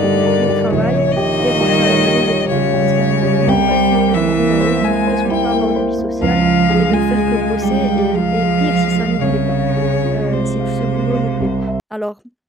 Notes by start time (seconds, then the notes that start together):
Already playing: G2 D3 G3 D#4 G4 A#4 D5
0.04 G3
0.26 A#4
0.49 G3
0.70 A#1 C#3 C#5
0.94 C#5
1.12 D#5
1.16 D#3 G4
1.39 F4
1.61 G3
1.84 C#5
2.06 G3
2.28 C#5
2.49 C#3 F4 C#5
2.74 G3
3.00 C#5
3.22 G3
3.46 C2 G3 G5
3.71 C5
3.94 A#4
4.14 E3 E4 E5
4.38 A#3
4.60 C5
4.80 G#3
4.85 A#3 G#5
5.07 C5
5.25 G3
5.30 E4 G5
5.54 A#3
5.76 C5
5.98 A#3
6.18 C#2 F3
6.22 F5
6.45 F5
6.70 G#4
6.88 G#3
6.93 F4 G#5
7.17 G#3
7.42 F5
7.62 G3 G5
7.68 G#3
7.92 F5
8.12 F3 F5
8.17 F4
8.43 G#3
8.69 F5
8.95 G#3
9.19 C2 C#3 C#5
9.49 F5
9.77 G#4
10.04 F4
10.28 C3 G#3
10.33 C5
10.60 F5
10.87 G#3
11.14 F5
11.40 C2
11.67 E5